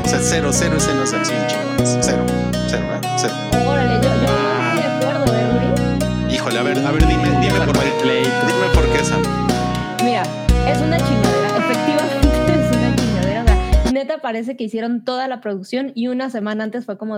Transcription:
0.03 0.85 B1 loud
0.03 3.48 B2 medium
0.03 3.48 D#3 medium
0.03 3.49 G#3 medium
0.03 0.47 B3 medium
0.03 0.57 B3 medium
0.03 3.49 C#4 medium
0.55 0.81 C#4 medium
0.55 0.76 D#4 medium
0.79 1.22 D#4 medium
0.79 1.11 G#4 loud
1.12 1.31 E4 medium
1.29 1.50 B3 medium
1.29 1.64 D#4 medium
1.53 1.75 C#4 medium
1.63 1.81 C#4 medium
1.78 1.99 B2 loud
1.78 2.53 B3 medium
1.78 2.21 D#4 medium
2.03 2.84 B1 medium
2.28 2.49 C#4 medium
2.53 2.96 D#4 medium
3.03 3.24 F#4 medium
3.28 3.49 D#4 medium
3.51 4.33 B1 medium
3.51 6.96 B2 medium
3.51 6.97 D#3 medium
3.51 6.97 G#3 medium
3.51 3.95 B3 medium
3.51 4.04 B3 loud
3.51 6.98 C#4 medium
4.02 4.27 C#4 medium
4.02 4.24 D#4 medium
4.27 4.70 D#4 medium
4.27 4.61 G#4 medium
4.60 4.79 E4 medium
4.77 4.98 B3 medium
4.77 5.12 D#4 medium
5.02 5.23 C#4 medium
5.10 5.26 C#4 medium
5.26 5.46 B2 loud
5.26 5.97 B3 medium
5.26 5.69 D#4 medium
5.51 6.32 B1 medium
5.76 5.98 C#4 medium
6.00 6.43 D#4 medium
6.51 6.72 F#4 medium
6.75 6.97 D#4 medium
6.99 7.81 B1 medium
6.99 10.44 B2 medium
6.99 10.45 D#3 medium
6.99 10.45 G#3 medium
6.99 7.43 B3 medium
6.99 10.46 C#4 medium
6.99 7.47 F#4 medium
6.99 kick loud
6.99 ride medium
7.25 ride medium
7.50 7.71 D#4 medium
7.50 7.62 B4 medium
7.50 ride medium
7.74 8.17 D#4 medium
7.74 8.26 A#4 medium
7.74 8.27 A#4 medium
7.74 snare loud
7.74 ride medium
7.99 ride medium
8.24 8.46 B3 medium
8.24 8.76 B4 medium
8.24 8.76 B4 loud
8.24 ride medium
8.49 8.71 C#4 medium
8.49 snare soft
8.49 ride medium
8.74 8.95 B2 loud
8.74 9.17 D#4 medium
8.74 9.26 A#4 medium
8.74 9.25 A#4 loud
8.74 kick loud
8.74 ride medium
8.98 9.80 B1 medium
8.98 ride medium
9.24 9.46 C#4 medium
9.24 9.50 G#4 medium
9.24 ride medium
9.49 9.92 D#4 medium
9.49 10.24 F#4 medium
9.49 snare loud
9.49 ride medium
9.75 ride medium
9.99 10.20 F#4 medium
9.99 ride medium
10.24 10.45 D#4 medium
10.24 ride medium
10.47 11.30 B1 loud
10.47 13.92 B2 medium
10.47 13.92 D#3 medium
10.47 13.92 G#3 medium
10.47 11.00 B3 medium
10.47 10.92 B3 medium
10.47 11.00 B3 medium
10.47 13.92 C#4 medium
10.47 kick loud
10.47 ride medium
10.74 ride medium
10.99 11.26 C#4 medium
10.99 11.20 D#4 medium
10.99 ride medium
11.24 11.66 D#4 medium
11.24 11.60 G#4 loud
11.24 11.59 G#4 medium
11.24 snare loud
11.24 ride medium
11.49 ride medium
11.57 11.76 E4 medium
11.57 11.76 E4 loud
11.74 11.95 B3 medium
11.74 12.08 D#4 medium
11.74 12.09 D#4 medium
11.74 ride medium
11.99 12.20 C#4 medium
11.99 ride medium
12.07 12.23 C#4 medium
12.07 12.22 C#4 medium
12.22 12.43 B2 loud
12.22 12.93 D#4 medium
12.22 12.65 D#4 medium
12.22 12.94 D#4 medium
12.22 kick loud
12.22 ride medium
12.47 13.28 B1 medium
12.47 ride medium
12.73 12.94 C#4 medium
12.73 ride medium
12.98 13.40 D#4 medium
12.98 snare loud
12.98 ride medium
13.22 ride medium
13.47 13.69 F#4 medium
13.47 kick loud
13.72 13.92 D#4 medium
13.72 kick medium
13.85 snare medium

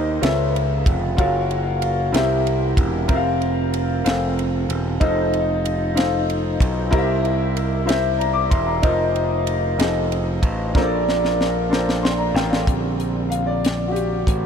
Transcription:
0.00 0.19 D#2 loud
0.00 0.18 D#3 medium
0.00 0.24 D#4 medium
0.00 0.23 G4 medium
0.00 0.24 A#4 medium
0.00 0.23 C5 medium
0.00 0.24 D#5 loud
0.21 0.82 C#2 medium
0.21 1.14 C#3 medium
0.21 1.00 F4 medium
0.21 1.00 A4 medium
0.21 1.00 B4 medium
0.21 1.00 C#5 medium
0.21 1.01 E5 medium
0.21 snare loud
0.21 ride medium
0.56 ride soft
0.86 1.16 F1 medium
0.86 kick loud
0.86 ride medium
1.17 2.10 F#1 loud
1.17 1.96 F4 medium
1.17 1.96 F#4 medium
1.17 1.96 A#4 medium
1.17 1.96 C#5 medium
1.17 1.96 F5 loud
1.17 kick loud
1.17 ride medium
1.51 ride soft
1.82 ride medium
2.12 2.73 C2 medium
2.12 3.05 C3 medium
2.12 2.91 E4 medium
2.12 2.91 G4 medium
2.12 2.92 A#4 medium
2.12 2.92 C5 medium
2.12 2.92 E5 medium
2.12 snare loud
2.12 ride medium
2.47 ride soft
2.77 3.07 E1 medium
2.77 kick medium
2.77 ride medium
3.08 4.01 F1 loud
3.08 3.87 C4 loud
3.08 3.87 F4 medium
3.08 3.87 A#4 medium
3.08 3.87 C5 medium
3.08 3.16 E5 medium
3.08 kick loud
3.08 ride medium
3.16 3.91 F5 loud
3.42 ride soft
3.74 ride medium
4.04 4.65 F1 medium
4.04 4.83 C4 medium
4.04 4.83 F4 medium
4.04 4.83 A4 medium
4.04 4.83 C5 medium
4.04 4.83 F5 medium
4.04 snare loud
4.04 ride medium
4.39 ride soft
4.69 4.98 E1 medium
4.69 ride medium
5.00 6.56 F1 medium
5.00 5.79 D#4 loud
5.00 5.79 F4 medium
5.00 5.79 A4 medium
5.00 5.79 C5 medium
5.00 5.79 D#5 loud
5.00 kick loud
5.00 ride medium
5.33 ride soft
5.65 ride medium
5.95 6.74 D#4 medium
5.95 6.74 F4 medium
5.95 6.74 A4 medium
5.95 6.74 C5 medium
5.95 6.75 F5 medium
5.95 snare loud
5.95 ride medium
6.30 ride soft
6.60 6.90 B1 medium
6.60 kick medium
6.60 ride medium
6.91 8.48 C2 loud
6.91 7.84 C3 medium
6.91 7.70 E4 loud
6.91 7.70 G4 medium
6.91 7.70 A#4 medium
6.91 7.70 C5 medium
6.91 6.99 D#5 medium
6.91 kick loud
6.91 ride medium
6.98 7.73 E5 loud
7.25 ride soft
7.57 ride medium
7.86 8.65 E4 medium
7.86 8.65 G4 medium
7.86 8.65 A#4 medium
7.86 8.66 C5 medium
7.86 8.20 E5 medium
7.86 ride medium
7.90 snare loud
8.18 8.34 D5 medium
8.18 8.34 A#5 medium
8.18 ride soft
8.33 8.50 D6 medium
8.50 8.81 E1 loud
8.50 8.67 E5 medium
8.50 8.66 C6 medium
8.50 kick medium
8.50 ride medium
8.67 8.98 D5 soft
8.67 8.98 A#5 medium
8.82 9.75 F1 medium
8.82 9.61 D#4 loud
8.82 9.61 F4 medium
8.82 9.62 A#4 medium
8.82 9.62 C5 medium
8.82 9.62 D#5 loud
8.82 kick loud
8.82 ride medium
9.16 ride soft
9.47 ride medium
9.78 10.39 F1 loud
9.78 10.57 D#4 medium
9.78 10.57 F4 medium
9.78 9.86 G#4 medium
9.78 10.58 C5 medium
9.78 10.58 D#5 medium
9.78 snare loud
9.78 ride medium
9.85 10.61 A4 medium
10.12 ride soft
10.43 10.72 A1 loud
10.43 kick loud
10.43 ride medium
10.74 12.31 A#1 medium
10.74 11.67 A#2 medium
10.74 11.53 D4 medium
10.74 11.53 F4 medium
10.74 11.53 A4 medium
10.74 11.53 A#4 medium
10.74 10.82 C5 medium
10.74 kick loud
10.74 snare medium
10.82 11.57 D5 loud
11.09 snare medium
11.25 snare medium
11.41 snare medium
11.69 12.49 D4 medium
11.69 12.49 F4 medium
11.69 12.03 A4 medium
11.69 12.03 A#4 medium
11.69 12.03 C5 medium
11.69 snare medium
11.89 snare medium
12.03 12.18 C6 medium
12.03 snare loud
12.18 12.35 D5 medium
12.18 12.34 A#5 medium
12.34 12.64 A1 loud
12.34 12.51 A#4 medium
12.34 12.51 G5 medium
12.34 snare loud
12.50 12.81 A4 soft
12.50 12.81 F5 medium
12.50 snare loud
12.67 14.24 A#1 medium
12.67 13.10 D3 soft
12.67 13.10 G3 soft
12.67 13.10 C4 medium
12.67 kick medium
12.67 closed hi-hat medium
13.00 closed hi-hat soft
13.30 13.47 F5 medium
13.30 closed hi-hat medium
13.47 13.89 D5 medium
13.65 snare loud
13.65 closed hi-hat medium
13.88 13.95 F#4 medium
13.88 14.46 G4 medium
13.96 closed hi-hat soft
14.27 14.46 A1 medium
14.27 kick medium
14.27 closed hi-hat medium

